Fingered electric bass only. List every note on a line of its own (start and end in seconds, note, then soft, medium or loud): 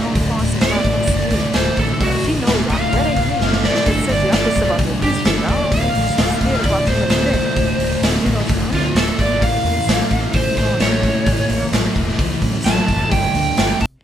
0.15 0.29 D1 medium
0.38 0.52 D1 medium
0.61 0.75 D1 medium
0.85 0.99 A1 medium
1.08 1.22 F#1 medium
1.30 1.45 D2 medium
1.55 1.69 D1 medium
1.78 1.92 A1 medium
2.00 2.14 C2 medium
2.24 2.38 A1 medium
2.48 2.61 D1 medium
2.70 2.84 D1 medium
2.93 3.07 D1 medium
3.16 3.30 D1 medium
3.40 3.68 F#1 medium
3.87 4.00 G1 medium
4.09 4.23 G1 medium
4.32 4.46 G1 medium
4.55 4.69 D1 medium
4.79 4.93 B1 medium
5.02 5.16 G2 medium
5.25 5.39 G1 medium
5.48 5.62 E1 medium
5.72 5.86 D1 medium
5.96 6.09 A1 medium
6.18 6.32 D1 medium
6.41 6.55 D1 medium
6.64 6.78 D1 medium
6.87 7.01 D1 medium
7.09 7.38 D1 medium
7.56 7.70 D1 medium
7.79 7.93 D1 medium
8.02 8.16 D1 medium
8.26 8.40 A1 medium
8.49 8.63 F#1 medium
8.73 8.86 D2 medium
8.95 9.09 D1 medium
9.19 9.42 G#1 medium
9.42 9.56 A1 medium
9.64 9.78 E2 medium
9.87 10.01 A1 medium
10.11 10.25 A1 medium
10.34 10.48 A1 medium
10.57 10.71 A1 medium
10.80 11.08 A1 medium
11.27 11.41 A1 medium
11.49 11.64 A1 medium
11.72 11.86 A1 medium
11.96 12.10 E1 medium
12.19 12.33 C#2 medium
12.42 12.56 A2 medium
12.65 12.79 A1 medium
12.88 13.03 F#1 medium
13.11 13.25 G1 loud
13.35 13.49 D2 medium
13.59 13.73 G1 medium
13.81 13.86 G1 medium